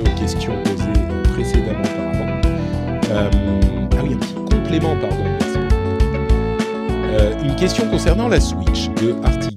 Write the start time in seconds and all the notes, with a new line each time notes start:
0.05 E1 E3 G3 B3 E4 G4 B4, kick, crash
0.21 A4
0.35 E1, muted clean electric guitar stroke, closed hi-hat
0.50 B3 E4 G4 B4
0.65 G3 B3 E4 G4 B4, muted clean electric guitar stroke, snare, closed hi-hat
0.79 E1 B3 E4 G4 B4
0.94 E2, muted clean electric guitar stroke, kick, closed hi-hat
1.09 G3 B3 E4 F#4 B4, muted clean electric guitar stroke
1.24 B1, muted clean electric guitar stroke, kick, closed hi-hat
1.39 G4, muted clean electric guitar stroke
1.53 B1 G3 B3 E4 G4 B4, kick, closed hi-hat
1.69 B3 E4 G4 B4
1.83 B3 E4 G4 B4, snare, closed hi-hat
1.98 G3 B3 E4 B4, muted clean electric guitar stroke
2.13 F1, muted clean electric guitar stroke, closed hi-hat
2.28 B3 E4 G4 B4
2.43 E1 E3 G3 B3 E4 G4 B4, kick, closed hi-hat
2.59 D4
2.73 E1, muted clean electric guitar stroke, closed hi-hat
2.88 B3 E4 G4 B4
3.02 G3 B3 D4 E4 B4, snare, closed hi-hat
3.17 E1 B3 E4 G4 B4
3.32 E2, muted clean electric guitar stroke, kick, closed hi-hat
3.46 G3 B3 E4 B4, muted clean electric guitar stroke
3.62 B1, muted clean electric guitar stroke, kick, closed hi-hat
3.77 muted clean electric guitar stroke
3.91 B1 G3 B3 E4 G4 B4, kick, closed hi-hat
4.06 B3 E4 G4 B4
4.21 snare, closed hi-hat
4.36 G3 B3 E4 B4, muted clean electric guitar stroke
4.50 F#1 A3 C#4 E4 F#4 A4 C#5, kick, closed hi-hat
4.66 C#4 F#4 A4 C#5
4.81 C#4 F#4 A4 C#5, closed hi-hat
5.10 F#1 G4, muted clean electric guitar stroke, closed hi-hat
5.25 C#4 F#4 A4 C#5
5.40 A3 C#4 F#4 C#5, muted clean electric guitar stroke, snare, closed hi-hat
5.55 F#1 C#4 F#4 A4 C#5
5.70 F#2 A4, muted clean electric guitar stroke, kick, closed hi-hat
5.84 A3 C#4 F#4 C#5, muted clean electric guitar stroke
5.99 C#2 A4, muted clean electric guitar stroke, kick, closed hi-hat
6.14 C#4 F#4 A4 C#5
6.29 A1 A3 C#4 F#4 A4 C#5, kick, closed hi-hat
6.44 muted clean electric guitar stroke
6.59 C#4 F#4 A4 C#5, snare, closed hi-hat
6.73 A3 C#4 F#4 C#5, muted clean electric guitar stroke
6.88 A#1 F#4, muted clean electric guitar stroke, closed hi-hat
7.03 C#4 F#4 A4 C#5
7.18 A1 A2 A3 C#4 E4 A4 C#5, kick, closed hi-hat
7.48 A1, muted clean electric guitar stroke, closed hi-hat
7.62 C#4 E4 A4 C#5
7.77 A3 C#4 E4 C#5, muted clean electric guitar stroke, snare, closed hi-hat
7.92 A1 C#4 E4 A4 C#5
8.07 A2, muted clean electric guitar stroke, kick, closed hi-hat
8.22 A3 C#4 E4 C#5, muted clean electric guitar stroke
8.37 E2, muted clean electric guitar stroke, kick, closed hi-hat
8.52 muted clean electric guitar stroke
8.66 E2 A3 C#4 E4 A4 C#5, kick, closed hi-hat
8.81 C#4 E4 A4 C#5
8.96 C#4 E4 A4 C#5, snare, closed hi-hat
9.11 A3 C#4 E4 C#5, muted clean electric guitar stroke
9.26 F1 E4, muted clean electric guitar stroke, kick, closed hi-hat
9.41 C#4 E4 A4 C#5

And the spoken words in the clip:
aux questions posées précédemment par avant. ah oui, un petit complément, pardon. Merci beaucoup, Milk. Euh, une question concernant la Switch de Arty